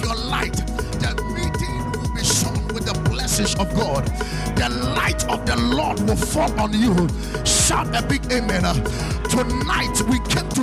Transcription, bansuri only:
0.28 0.79 F#5 loud
1.18 1.37 B5 loud
1.43 2.13 B5 loud
3.31 3.79 D#5 loud
3.81 3.90 D#5 medium
3.96 4.03 D#5 medium
4.07 4.57 F#5 medium
4.82 5.53 D#5 loud
7.34 7.82 D#5 loud
7.85 7.94 D#5 medium
7.99 8.06 D#5 medium
8.35 8.86 F#5 medium
9.25 9.43 B5 medium
9.50 10.20 B5 loud

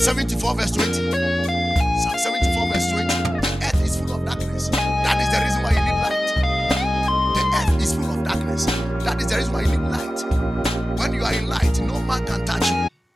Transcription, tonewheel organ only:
0.00 3.68 A#3 medium
0.00 3.68 D4 medium
0.00 3.68 F4 medium
0.00 3.68 G#4 medium
3.73 7.64 G3 medium
3.73 7.65 A3 medium
3.73 7.64 C4 medium
3.73 7.64 D#4 medium
7.68 11.58 A#3 medium
7.68 11.58 C#4 medium
7.68 11.58 F4 medium
7.68 11.58 G4 medium
11.63 12.89 A#3 medium
11.63 12.89 D4 medium
11.63 12.89 F4 medium
11.63 12.89 G#4 medium

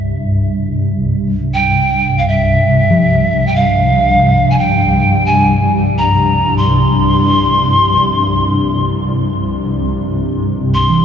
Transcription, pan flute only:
1.54 2.19 G5 medium
2.18 2.29 F5 soft
2.28 3.48 E5 medium
3.47 3.57 G5 medium
3.55 4.52 F5 medium
4.50 4.60 G#5 soft
4.58 5.27 G5 medium
5.26 5.71 G#5 medium
5.98 6.58 A#5 medium
6.57 8.84 C6 medium
10.74 11.04 C6 medium

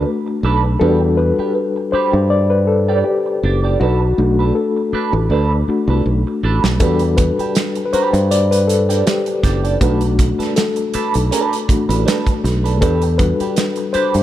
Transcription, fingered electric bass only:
0.43 0.76 B1 medium
0.81 1.31 E2 medium
1.39 muted fingered electric bass stroke soft
1.93 muted fingered electric bass stroke soft
2.13 3.02 G2 medium
3.43 3.76 F#1 medium
3.81 4.13 B1 medium
4.18 4.51 B1 medium
4.93 muted fingered electric bass stroke soft
5.13 5.28 A1 medium
5.30 5.62 D2 medium
5.68 muted fingered electric bass stroke soft
5.88 6.03 C2 medium
6.06 6.23 B1 medium
6.43 6.61 A1 medium
6.64 6.79 B1 medium
6.80 7.30 E2 loud
7.39 muted fingered electric bass stroke soft
7.93 muted fingered electric bass stroke soft
8.13 9.02 G2 medium
9.43 9.76 F#1 medium
9.81 10.31 B1 medium
10.39 muted fingered electric bass stroke soft
10.95 muted fingered electric bass stroke soft
11.15 11.30 B1 medium
11.69 muted fingered electric bass stroke soft
11.89 12.04 A1 medium
12.44 12.82 B1 medium
12.82 13.32 E2 medium
13.40 muted fingered electric bass stroke soft
13.95 muted fingered electric bass stroke soft
14.15 14.22 G2 medium

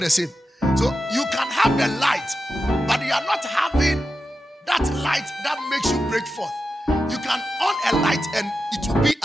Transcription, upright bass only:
0.63 0.84 C2 medium
1.65 1.87 C#2 medium
2.50 2.56 B1 soft
2.57 2.62 C2 medium
2.63 2.69 C#2 medium
2.69 2.91 D2 medium
3.74 3.96 D2 medium
4.80 5.02 D2 medium
5.84 6.06 D2 medium
6.88 7.10 D#2 medium
7.93 8.14 E2 medium
8.77 8.83 F#1 soft
8.83 8.88 G1 medium
8.89 8.95 G#1 medium
8.96 9.11 A1 medium

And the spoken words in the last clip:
the same. So you can have the light, but you are not having that light that makes you break forth. You can on a light and it will be